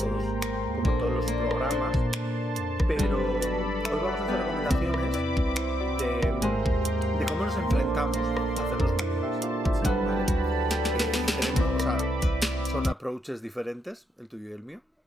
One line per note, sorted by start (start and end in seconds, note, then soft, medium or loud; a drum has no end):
0.00 0.67 G#1 loud
0.00 0.84 G#2 medium
0.00 0.85 G#3 medium
0.00 0.94 G#3 medium
0.00 2.96 A#3 medium
0.00 0.45 C4 medium
0.00 0.85 G4 medium
0.00 0.94 G4 medium
0.00 0.86 A#4 medium
0.00 0.86 C5 medium
0.00 0.84 G5 medium
0.00 0.84 A#5 medium
0.00 2.96 C6 medium
0.00 closed hi-hat medium
0.42 1.71 A#4 medium
0.42 finger snap loud
0.42 closed hi-hat medium
0.65 0.84 D#2 loud
0.82 1.53 A#1 loud
0.82 2.94 A#2 medium
0.82 2.95 A#3 medium
0.82 1.27 A#3 medium
0.82 2.96 D4 medium
0.82 2.97 D5 medium
0.82 4.67 A5 medium
0.82 kick loud
0.87 2.96 A4 medium
0.87 2.97 C5 medium
1.28 3.09 A#3 medium
1.28 closed hi-hat medium
1.51 1.72 A1 medium
1.51 cross-stick medium
1.71 1.93 A#1 medium
1.71 2.13 D4 medium
1.71 3.09 A4 medium
1.71 3.09 C5 medium
1.71 closed hi-hat medium
1.94 2.58 A#2 loud
1.94 kick medium
2.13 3.42 D4 medium
2.13 finger snap loud
2.13 closed hi-hat medium
2.56 2.78 F2 medium
2.56 closed hi-hat medium
2.80 2.99 A#1 loud
2.80 kick medium
2.80 cross-stick medium
2.96 4.67 G1 loud
2.96 4.68 F#3 medium
2.96 4.66 G3 medium
2.96 6.42 G3 medium
2.96 4.67 D4 medium
2.96 4.69 A4 medium
2.96 4.69 D5 medium
2.96 6.39 B5 medium
2.96 kick medium
2.96 closed hi-hat medium
3.02 4.68 A4 medium
3.02 4.69 B4 medium
3.42 4.80 F#4 medium
3.42 closed hi-hat medium
3.85 4.80 A4 medium
3.85 4.07 E5 medium
3.85 finger snap loud
3.85 closed hi-hat medium
4.09 4.27 F#5 medium
4.28 4.70 B3 medium
4.28 4.68 G5 medium
4.68 5.15 C2 loud
4.68 6.37 C3 medium
4.68 6.38 C4 medium
4.68 7.31 C4 medium
4.68 6.40 C4 medium
4.68 5.55 E4 medium
4.68 6.40 E5 medium
4.68 6.40 D6 loud
4.68 kick loud
4.68 closed hi-hat medium
4.73 5.56 B4 medium
4.73 5.57 D5 medium
4.94 cross-stick medium
5.13 5.36 E2 medium
5.13 5.55 E4 medium
5.13 6.52 B4 medium
5.13 6.52 D5 medium
5.13 closed hi-hat medium
5.37 6.19 C2 loud
5.37 kick medium
5.56 6.51 E4 medium
5.56 5.79 E4 medium
5.56 5.79 C5 medium
5.56 finger snap loud
5.56 closed hi-hat medium
5.80 6.21 F#4 medium
5.80 6.21 D5 medium
5.99 closed hi-hat medium
6.22 6.64 G#1 loud
6.22 6.42 G4 medium
6.22 6.64 E5 medium
6.22 kick medium
6.22 cross-stick medium
6.41 7.70 G#2 medium
6.41 7.71 G#3 medium
6.41 7.80 G#3 medium
6.41 9.81 A#3 medium
6.41 7.71 G4 medium
6.41 7.71 A#4 medium
6.41 7.72 C5 medium
6.41 7.69 G5 medium
6.41 7.69 A#5 medium
6.41 9.81 C6 medium
6.41 closed hi-hat medium
6.66 7.67 D#2 loud
6.66 kick loud
6.85 7.80 G4 medium
6.85 closed hi-hat medium
7.28 8.57 A#4 medium
7.28 finger snap loud
7.28 closed hi-hat medium
7.68 8.76 A#1 loud
7.68 9.79 A#2 medium
7.68 9.80 A#3 medium
7.68 8.12 A#3 medium
7.68 7.78 C4 medium
7.68 9.83 D5 medium
7.68 11.52 A5 medium
7.68 kick loud
7.73 8.56 A4 medium
7.73 8.57 C5 medium
7.78 8.58 D4 medium
8.13 9.94 A#3 medium
8.13 closed hi-hat medium
8.37 cross-stick medium
8.56 8.99 D4 medium
8.56 9.95 A4 medium
8.56 9.95 C5 medium
8.56 closed hi-hat medium
8.80 9.21 F2 loud
8.80 8.99 D4 medium
8.80 8.99 A#4 medium
8.80 kick medium
8.99 10.27 D4 medium
8.99 9.22 E4 medium
8.99 finger snap loud
8.99 closed hi-hat medium
9.23 9.42 G4 medium
9.23 9.41 E5 medium
9.42 9.65 F4 medium
9.42 9.64 D5 medium
9.42 closed hi-hat medium
9.65 10.25 G1 loud
9.65 10.07 E4 medium
9.65 10.06 C5 medium
9.65 9.84 E5 medium
9.65 kick medium
9.82 11.53 F#3 medium
9.82 11.51 G3 medium
9.82 12.02 G3 medium
9.82 11.52 D4 medium
9.82 11.55 A4 medium
9.82 11.55 D5 medium
9.82 10.07 F#5 medium
9.82 11.55 B5 medium
9.82 kick medium
9.82 closed hi-hat medium
9.87 11.54 A4 medium
9.87 11.55 B4 medium
10.09 10.48 G5 medium
10.28 11.52 D2 loud
10.28 11.66 F#4 medium
10.28 kick medium
10.28 closed hi-hat medium
10.52 10.70 A5 medium
10.71 11.66 A4 medium
10.71 10.92 G5 medium
10.71 snare medium
10.71 closed hi-hat medium
10.85 snare medium
10.94 11.53 B5 medium
10.99 snare medium
11.13 11.56 B3 medium
11.13 snare medium
11.13 open hi-hat medium
11.28 snare loud
11.42 snare medium
11.54 12.20 C2 loud
11.54 12.93 C3 medium
11.54 12.93 C4 medium
11.54 12.93 E4 medium
11.54 12.93 E5 medium
11.54 12.93 B5 medium
11.54 12.93 D6 medium
11.54 kick loud
11.54 closed hi-hat medium
11.59 12.93 B4 medium
11.59 12.93 D5 medium
11.80 cross-stick medium
11.80 closed hi-hat medium
11.99 12.22 A4 medium
11.99 closed hi-hat medium
12.22 12.83 C2 loud
12.22 12.93 B4 medium
12.22 kick medium
12.22 closed hi-hat medium
12.42 snare loud
12.42 closed hi-hat medium
12.65 closed hi-hat medium
12.85 12.93 G#1 loud
12.85 kick medium
12.85 closed hi-hat medium